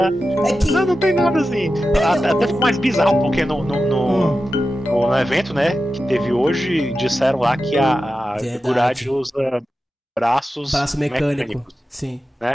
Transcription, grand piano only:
\new Staff \with { instrumentName = "Grand piano" } { \time 6/4 \key c \minor \tempo 4 = 187 r8 c'8 aes8 r8 c'8 r4 c8 c'8 r8 ees8 r8 | r8 c'8 aes8 r8 c'8 r4 c8 c'8 r8 ees8 r8 | r8 c'8 aes8 r8 c'8 r4. c'8 r8 ees8 r8 | r8 c'8 aes8 r8 c'8 r4. c'8 r8 ees8 r8 |
ees8 r1 r4. | r1. | }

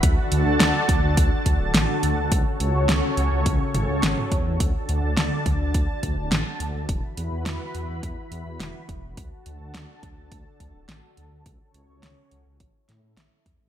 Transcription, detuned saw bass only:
\new Staff \with { instrumentName = "Detuned saw bass" } { \clef bass \time 4/4 \key d \major \tempo 4 = 105 d,16 r16 d,16 d,16 d,16 r16 d,16 d,16 d,16 r16 d,16 d,,16 a,,16 r16 d,16 d,16 | cis,16 r16 cis,16 cis,16 cis,16 r16 cis,16 cis,16 cis,16 r16 gis,,16 cis,16 gis,,16 r16 e,16 e,16 | d,16 r16 d,16 d,16 d,16 r16 d,16 d,16 d,16 r16 d,16 d,,16 a,,16 r16 d,16 d,16 | e,,16 r16 e,16 e,16 e,16 r16 e,16 e,16 e,16 r16 e,16 e,16 e,,16 r16 e,,16 e,,16 |
d,16 r16 d,16 d,16 d,16 r16 d,16 d,16 d,16 r16 d,16 d,,16 a,,16 r16 d,16 d,16 | cis,16 r16 cis,16 cis,16 cis,16 r16 cis,16 cis,16 a,,16 r16 a,16 a,16 a,,16 r16 e,16 a,,16 | }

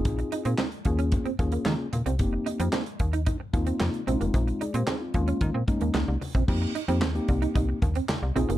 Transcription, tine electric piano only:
\new Staff \with { instrumentName = "Tine electric piano" } { \time 4/4 \key f \minor \tempo 4 = 112 << { r1 | r1 | r8 <aes' d''>16 <g' c''>16 <ees' aes'>16 <c' f'>8 r2 r16 | r1 | } \\ { <c' ees' f' aes'>4 r8 <bes des' f' aes'>8. r16 <bes des' f' aes'>8. r8. | <bes c' ees' g'>4~ <bes c' ees' g'>16 r4 r16 <bes c' ees' f'>8. r16 <aes c' d' ees' f'>8~ | <aes c' d' ees' f'>4 r8 <aes bes des' f'>8. r16 <aes bes des' ees'>8. r8. | <bes c' ees' g'>8 r16 <bes c' ees' g'>16 r16 <bes c' ees' g'>4~ <bes c' ees' g'>16 r4 <c' ees' f' aes'>8 | } >> }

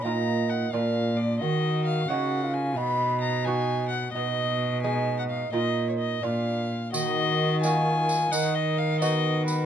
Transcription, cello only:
\new Staff \with { instrumentName = "Cello" } { \clef bass \time 6/8 \key ees \minor \tempo 4. = 87 bes,4. bes,4. | ees4. des4. | b,2. | ces2. |
bes,4. bes,4 r8 | ees2. | dis2. | }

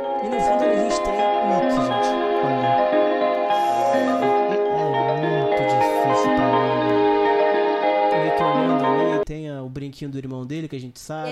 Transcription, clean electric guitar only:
\new Staff \with { instrumentName = "Clean electric guitar" } { \time 4/4 \key des \major \tempo 4 = 104 r8 aes'16 r16 ees'16 r16 f'16 r16 aes'16 r8 c'16 r16 aes'16 r8 | r8 aes'16 r16 ees'16 r16 f'16 r16 aes'16 r8 c'16 r16 aes'16 r8 | r8 bes'16 r16 f'16 r16 aes'16 r16 bes'16 r16 c''16 c'16 r16 bes'16 r8 | r8 bes'16 r16 f'16 r16 aes'16 r16 bes'16 r16 c''16 c'16 r16 bes'16 r8 | }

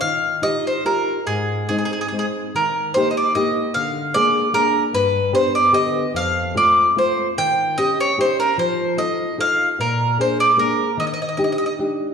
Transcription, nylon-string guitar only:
\new Staff \with { instrumentName = "Nylon-string guitar" } { \time 3/4 \key aes \major \tempo 4 = 148 ees4 <ees' f' g'>4 <ees' f' g'>4 | aes,4 <aes c' ees'>4 <aes c' ees'>4 | \key ees \major ees4 <bes ees' g'>4 <bes ees' g'>4 | d4 <bes d' aes'>4 <bes d' aes'>4 |
g,4 <b d' g'>4 <d b g'>4 | f,4 <a c' f'>4 <a c' f'>4 | ees4 <des' ees' g'>4 <des' ees' g'>4 | f4 <ees' f' a'>4 <ees' f' a'>4 |
bes,4 <bes d' aes'>4 <bes d' aes'>4 | ees4 <d' ees' g'>4 <d' ees' g'>4 | }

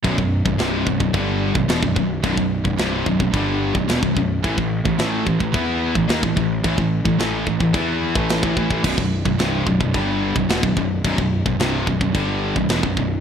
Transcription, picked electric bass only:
\new Staff \with { instrumentName = "Picked electric bass" } { \clef bass \time 4/4 \tempo 4 = 109 b,,,16 b,,,8 b,,,16 c,,8 b,,,16 b,,,16 g,,8. b,,,16 e,,16 b,,,16 b,,,8 | b,,,16 b,,,8 b,,,16 c,,8 b,,,16 b,,,16 g,,8. b,,,16 e,,16 b,,,16 b,,,8 | a,,16 a,,8 a,,16 a,,8 a,,16 a,,16 e,8. a,,16 dis,16 a,,16 a,,8 | a,,16 a,,8 a,,16 a,,8 a,,16 a,,16 e,8. a,,8 a,,16 a,,16 a,,16 |
b,,,16 b,,,8 b,,,16 c,,8 b,,,16 b,,,16 g,,8. b,,,16 e,,16 b,,,16 b,,,8 | b,,,16 b,,,8 b,,,16 c,,8 b,,,16 b,,,16 g,,8. b,,,16 e,,16 b,,,16 b,,,8 | }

